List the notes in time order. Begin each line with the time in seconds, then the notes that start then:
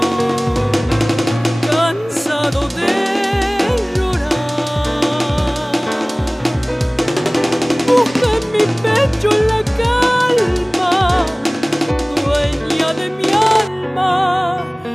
0.02 snare, ride
0.12 snare
0.20 ride
0.29 snare
0.38 ride
0.47 kick
0.56 snare, ride
0.74 snare, ride
0.83 kick
0.92 snare, ride
1.01 snare, ride
1.09 snare, ride
1.19 snare, ride
1.27 snare, ride
1.45 snare, ride
1.63 snare, ride
1.72 snare, ride
2.16 snare
2.26 snare
2.44 snare
2.52 kick, ride
2.62 snare
2.70 ride
2.88 snare, ride
2.97 snare
3.06 ride
3.15 snare
3.24 ride
3.33 kick
3.42 snare, ride
3.59 snare, ride
3.69 kick
3.77 ride
3.95 kick, ride
4.13 kick, ride
4.31 snare, ride
4.49 ride
4.58 snare
4.67 ride
4.76 kick
4.85 ride
5.02 snare, ride
5.12 snare
5.20 snare, ride
5.30 kick
5.38 kick, ride
5.47 snare
5.56 ride
5.74 snare, ride
5.83 snare
5.92 ride
6.01 snare
6.09 ride
6.19 kick
6.27 snare, ride
6.45 snare, ride
6.54 kick
6.63 ride
6.81 kick, ride
6.99 snare, ride
7.08 snare, ride
7.17 snare, ride
7.26 snare, ride
7.35 snare, ride
7.44 snare, ride
7.52 snare, ride
7.62 snare, ride
7.70 snare, ride
7.80 snare, ride
7.88 snare, ride
7.97 snare, ride
8.06 snare, ride
8.15 snare, ride
8.24 kick, ride
8.33 snare
8.42 ride
8.60 snare, ride
8.69 snare
8.78 ride
8.87 snare
8.95 ride
9.05 kick
9.13 snare, ride
9.31 snare, ride
9.40 kick
9.49 ride
9.67 kick, ride
9.85 kick, ride
10.02 snare, ride
10.20 ride
10.30 snare
10.38 ride
10.47 kick
10.56 ride
10.74 snare, ride
10.83 snare
10.92 snare, ride
11.01 kick
11.09 kick, ride
11.19 snare
11.27 ride
11.45 snare, ride
11.55 snare
11.63 snare, ride
11.73 snare, ride
11.81 snare, ride
11.90 kick
11.99 snare, ride
12.17 snare, ride
12.26 kick
12.35 ride
12.44 kick
12.53 snare, ride
12.70 snare, ride
12.80 snare, ride
12.88 ride
12.97 snare
13.24 snare, ride
13.28 snare, ride
13.33 snare, ride
13.42 snare, ride
13.46 snare, ride
13.51 snare, ride
13.55 snare, ride
13.60 snare, ride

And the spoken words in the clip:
cansado de llorar. Busca en mi pecho la calma, dueña de mi alma,